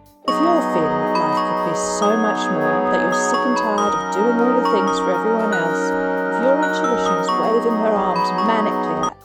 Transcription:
0.28 9.09 F#3 medium
0.28 3.74 B3 medium
0.28 9.09 D#4 medium
0.28 3.74 G#4 medium
0.28 2.01 D#5 medium
0.28 1.11 C#6 loud
1.15 1.36 B5 medium
1.37 1.99 C#6 medium
2.02 3.76 C#5 medium
2.02 3.08 D#6 loud
3.12 3.33 D#6 medium
3.34 3.55 C#6 medium
3.56 3.77 B5 medium
3.78 7.25 C#4 medium
3.78 7.25 A#4 medium
3.78 9.09 D#5 medium
3.78 4.61 D#6 loud
4.65 4.86 C#6 medium
4.87 5.49 D#6 medium
5.53 6.58 F#6 loud
6.63 6.83 F#6 medium
6.84 7.05 E6 medium
7.06 7.27 D#6 medium
7.28 9.09 B3 medium
7.28 9.09 G#4 medium
7.28 8.12 C#6 loud
8.16 8.37 B5 medium
8.38 9.00 C#6 medium
9.03 9.09 D#6 loud

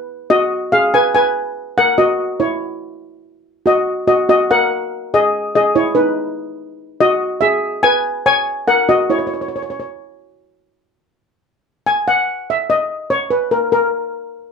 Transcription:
0.30 0.69 F#4 medium
0.30 0.73 D#5 loud
0.72 0.92 G#4 medium
0.72 0.94 F5 medium
0.94 1.13 B4 medium
0.94 1.13 G#5 loud
1.15 1.54 B4 medium
1.15 1.53 G#5 loud
1.78 1.97 A#4 medium
1.78 1.97 F#5 loud
1.98 2.37 F#4 medium
1.98 2.41 D#5 medium
2.40 2.98 E4 medium
2.40 2.98 C#5 medium
3.66 4.04 F#4 medium
3.66 4.06 D#5 medium
4.07 4.17 F#4 medium
4.07 4.17 D#5 medium
4.29 4.48 F#4 medium
4.29 4.50 D#5 medium
4.51 4.89 A#4 medium
4.51 4.89 F#5 loud
5.14 5.52 G#4 medium
5.14 5.54 D#5 medium
5.55 5.74 G#4 medium
5.55 5.76 D#5 medium
5.75 5.85 E4 medium
5.75 5.85 C#5 medium
5.95 6.54 D#4 medium
5.95 6.54 B4 medium
7.01 7.40 F#4 medium
7.01 7.44 D#5 loud
7.41 7.81 G#4 medium
7.41 7.85 E5 medium
7.83 8.23 B4 medium
7.83 8.25 G#5 loud
8.26 8.65 C#5 medium
8.26 8.69 G#5 loud
8.68 8.87 A#4 medium
8.68 8.87 F#5 medium
8.89 9.08 F#4 medium
8.89 9.10 D#5 medium
9.10 9.17 E4 medium
9.10 9.17 C#5 medium
9.19 9.25 C#5 medium
9.27 9.33 C#5 medium
9.34 9.40 C#5 soft
9.41 9.47 C#5 soft
9.48 9.55 C#5 soft
9.56 9.61 C#5 medium
9.62 9.69 C#5 soft
9.70 9.77 C#5 medium
9.80 9.86 C#5 soft
11.87 11.95 G#5 medium
12.08 12.49 F#5 medium
12.50 12.58 E5 medium
12.70 13.11 D#5 medium
13.10 13.31 C#5 medium
13.30 13.52 B4 medium
13.51 13.61 A#4 medium
13.72 14.51 A#4 medium

